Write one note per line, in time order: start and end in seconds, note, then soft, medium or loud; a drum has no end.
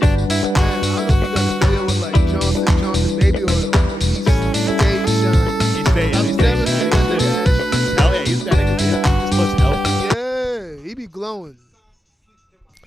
0.02 0.23 G1 loud
0.02 0.40 G3 medium
0.02 0.40 D4 medium
0.02 0.14 D4 loud
0.02 0.23 F#4 loud
0.02 0.23 G4 loud
0.02 0.23 B4 loud
0.02 0.40 B4 medium
0.02 0.23 D5 loud
0.02 0.40 F#5 medium
0.02 kick loud
0.02 closed hi-hat medium
0.02 tambourine soft
0.18 tambourine soft
0.29 0.39 G2 medium
0.29 0.42 E4 loud
0.29 open hi-hat loud
0.29 tambourine medium
0.42 2.12 G3 medium
0.42 2.12 D4 medium
0.42 2.13 B4 loud
0.42 2.12 F#5 medium
0.42 muted clean electric guitar stroke medium
0.42 muted fingered electric bass stroke soft
0.42 closed hi-hat medium
0.42 tambourine soft
0.55 0.66 G1 loud
0.55 0.99 F#4 loud
0.55 muted clean electric guitar stroke soft
0.55 kick loud
0.55 clap loud
0.55 closed hi-hat medium
0.55 tambourine soft
0.71 tambourine soft
0.82 0.92 G2 medium
0.82 open hi-hat loud
0.82 tambourine medium
0.97 1.12 E4 loud
0.97 closed hi-hat medium
0.97 tambourine soft
1.09 1.19 G1 medium
1.09 1.89 F#4 loud
1.09 kick loud
1.09 closed hi-hat medium
1.09 tambourine soft
1.22 muted clean electric guitar stroke loud
1.22 tambourine soft
1.34 1.46 G2 medium
1.34 muted clean electric guitar stroke soft
1.34 cross-stick medium
1.34 open hi-hat loud
1.34 tambourine medium
1.49 muted clean electric guitar stroke soft
1.49 muted fingered electric bass stroke soft
1.49 closed hi-hat medium
1.49 tambourine soft
1.61 1.72 G1 medium
1.61 1.82 F#4 loud
1.61 1.82 G4 medium
1.61 1.83 B4 medium
1.61 1.83 C#5 loud
1.61 kick loud
1.61 clap loud
1.61 closed hi-hat medium
1.61 tambourine soft
1.77 tambourine soft
1.88 1.99 G2 medium
1.88 open hi-hat loud
1.88 tambourine medium
2.02 muted clean electric guitar stroke soft
2.02 closed hi-hat medium
2.02 tambourine soft
2.14 2.35 E2 loud
2.14 2.52 G3 medium
2.14 2.52 D4 medium
2.14 2.35 E4 loud
2.14 2.53 E4 medium
2.14 2.35 G4 loud
2.14 2.35 B4 loud
2.14 2.53 B4 loud
2.14 2.36 D5 loud
2.14 kick loud
2.14 closed hi-hat medium
2.14 tambourine soft
2.30 tambourine soft
2.41 2.52 E1 medium
2.41 open hi-hat loud
2.41 tambourine medium
2.55 4.24 G3 medium
2.55 4.24 D4 medium
2.55 4.24 E4 medium
2.55 4.25 B4 loud
2.55 muted clean electric guitar stroke medium
2.55 closed hi-hat soft
2.55 tambourine soft
2.67 2.79 E2 loud
2.67 muted clean electric guitar stroke soft
2.67 kick loud
2.67 clap loud
2.67 closed hi-hat medium
2.67 tambourine soft
2.83 tambourine soft
2.94 3.05 E1 medium
2.94 open hi-hat loud
2.94 tambourine medium
3.09 closed hi-hat soft
3.09 tambourine soft
3.21 3.32 E2 medium
3.21 kick loud
3.21 closed hi-hat medium
3.21 tambourine soft
3.34 muted clean electric guitar stroke loud
3.34 tambourine soft
3.47 3.58 E1 medium
3.47 muted clean electric guitar stroke soft
3.47 cross-stick medium
3.47 open hi-hat loud
3.47 tambourine medium
3.62 muted clean electric guitar stroke soft
3.62 muted fingered electric bass stroke soft
3.62 closed hi-hat medium
3.62 tambourine soft
3.74 3.85 E2 medium
3.74 3.94 E4 medium
3.74 3.95 G4 medium
3.74 3.95 B4 medium
3.74 3.95 D5 loud
3.74 kick loud
3.74 clap loud
3.74 closed hi-hat medium
3.74 tambourine soft
3.89 tambourine soft
4.01 4.11 E1 loud
4.01 open hi-hat loud
4.01 tambourine medium
4.14 muted clean electric guitar stroke soft
4.14 closed hi-hat medium
4.14 tambourine soft
4.26 4.47 A1 loud
4.26 4.64 G3 medium
4.26 4.65 C#4 medium
4.26 4.55 C#4 medium
4.26 4.47 E4 loud
4.26 4.65 E4 medium
4.26 4.47 G4 loud
4.26 4.48 A4 loud
4.26 4.65 A4 loud
4.26 4.48 C#5 loud
4.26 kick loud
4.26 closed hi-hat medium
4.26 tambourine soft
4.42 closed hi-hat soft
4.42 tambourine soft
4.53 4.64 A2 medium
4.53 4.69 D4 medium
4.53 open hi-hat loud
4.53 tambourine medium
4.67 6.10 G3 medium
4.67 6.10 C#4 medium
4.67 5.07 E4 loud
4.67 6.11 E4 medium
4.67 6.11 A4 loud
4.67 muted clean electric guitar stroke medium
4.67 muted fingered electric bass stroke soft
4.67 closed hi-hat soft
4.67 tambourine soft
4.79 4.91 A1 medium
4.79 muted clean electric guitar stroke soft
4.79 kick loud
4.79 clap loud
4.79 closed hi-hat medium
4.79 tambourine soft
4.95 closed hi-hat soft
4.95 tambourine soft
5.05 5.35 A2 medium
5.05 6.12 A4 loud
5.05 open hi-hat loud
5.05 tambourine medium
5.21 closed hi-hat soft
5.21 tambourine soft
5.33 5.44 A1 loud
5.33 kick loud
5.33 closed hi-hat medium
5.33 tambourine soft
5.47 muted clean electric guitar stroke loud
5.47 tambourine soft
5.59 5.71 A2 loud
5.59 muted clean electric guitar stroke soft
5.59 cross-stick medium
5.59 open hi-hat loud
5.59 tambourine medium
5.74 muted clean electric guitar stroke soft
5.74 muted fingered electric bass stroke soft
5.74 closed hi-hat soft
5.74 tambourine soft
5.86 6.06 A1 loud
5.86 6.07 E4 medium
5.86 6.07 G4 medium
5.86 6.07 A4 medium
5.86 6.08 C#5 loud
5.86 kick loud
5.86 clap loud
5.86 closed hi-hat medium
5.86 tambourine soft
6.01 closed hi-hat soft
6.01 tambourine soft
6.12 6.23 A2 loud
6.12 6.36 G3 loud
6.12 6.37 C#4 medium
6.12 6.37 E4 medium
6.12 6.37 C#5 loud
6.12 open hi-hat loud
6.12 tambourine medium
6.27 muted clean electric guitar stroke soft
6.27 closed hi-hat soft
6.27 tambourine soft
6.39 6.60 B1 loud
6.39 6.77 A3 medium
6.39 6.67 D4 medium
6.39 6.60 F#4 loud
6.39 6.60 A4 medium
6.39 6.60 B4 loud
6.39 6.78 B4 medium
6.39 6.60 D5 loud
6.39 kick loud
6.39 closed hi-hat medium
6.39 tambourine soft
6.55 tambourine soft
6.66 6.77 B2 medium
6.66 6.91 E4 medium
6.66 open hi-hat loud
6.66 tambourine medium
6.79 8.49 A3 medium
6.79 8.49 D4 medium
6.79 8.49 F#4 medium
6.79 8.50 B4 loud
6.79 muted clean electric guitar stroke medium
6.79 tambourine soft
6.92 7.03 B1 medium
6.92 7.20 F#4 loud
6.92 muted clean electric guitar stroke soft
6.92 kick loud
6.92 clap loud
6.92 closed hi-hat medium
6.92 tambourine soft
7.08 tambourine soft
7.19 7.30 B2 medium
7.19 7.47 A4 loud
7.19 open hi-hat loud
7.19 tambourine medium
7.34 closed hi-hat soft
7.34 tambourine soft
7.46 7.56 B1 medium
7.46 8.26 B4 loud
7.46 kick loud
7.46 closed hi-hat medium
7.46 tambourine soft
7.60 muted clean electric guitar stroke loud
7.60 tambourine soft
7.72 7.83 B2 medium
7.72 muted clean electric guitar stroke soft
7.72 cross-stick medium
7.72 open hi-hat loud
7.72 tambourine medium
7.86 muted clean electric guitar stroke soft
7.86 muted fingered electric bass stroke soft
7.86 closed hi-hat soft
7.86 tambourine soft
7.98 8.10 B1 medium
7.98 8.19 F#4 loud
7.98 8.19 A4 medium
7.98 8.20 B4 medium
7.98 8.20 C#5 loud
7.98 kick loud
7.98 clap loud
7.98 closed hi-hat medium
7.98 tambourine soft
8.14 tambourine soft
8.25 8.36 B2 medium
8.25 open hi-hat loud
8.25 tambourine medium
8.40 muted clean electric guitar stroke soft
8.40 closed hi-hat soft
8.40 tambourine soft
8.51 8.72 G1 loud
8.51 8.89 G3 medium
8.51 8.89 D4 medium
8.51 8.80 D4 medium
8.51 8.72 F#4 loud
8.51 8.73 G4 loud
8.51 8.90 B4 loud
8.51 8.73 B4 medium
8.51 8.73 D5 loud
8.51 8.90 F#5 medium
8.51 kick loud
8.51 closed hi-hat medium
8.51 tambourine soft
8.67 tambourine soft
8.78 8.89 G2 medium
8.78 9.05 E4 loud
8.78 open hi-hat loud
8.78 tambourine medium
8.91 10.15 G3 medium
8.91 10.15 D4 medium
8.91 10.15 B4 loud
8.91 10.15 F#5 medium
8.91 muted clean electric guitar stroke medium
8.91 muted fingered electric bass stroke soft
8.91 closed hi-hat medium
8.91 tambourine soft
9.04 9.16 G1 medium
9.04 9.33 F#4 loud
9.04 muted clean electric guitar stroke soft
9.04 kick loud
9.04 clap loud
9.04 closed hi-hat medium
9.04 tambourine soft
9.20 tambourine soft
9.31 9.42 G2 medium
9.31 9.58 G4 loud
9.31 open hi-hat loud
9.31 tambourine medium
9.46 closed hi-hat soft
9.46 tambourine soft
9.58 9.69 G1 medium
9.58 10.15 G4 loud
9.58 kick loud
9.58 closed hi-hat medium
9.58 tambourine soft
9.72 muted clean electric guitar stroke loud
9.72 tambourine soft
9.84 9.95 G2 medium
9.84 muted clean electric guitar stroke soft
9.84 cross-stick medium
9.84 open hi-hat loud
9.84 tambourine medium
9.99 muted clean electric guitar stroke soft
9.99 muted fingered electric bass stroke soft
9.99 closed hi-hat medium
9.99 tambourine soft
10.10 10.15 G1 medium
10.10 10.15 F#4 loud
10.10 10.15 G4 medium
10.10 10.15 B4 medium
10.10 kick loud
10.10 clap loud
10.10 closed hi-hat medium
10.10 tambourine soft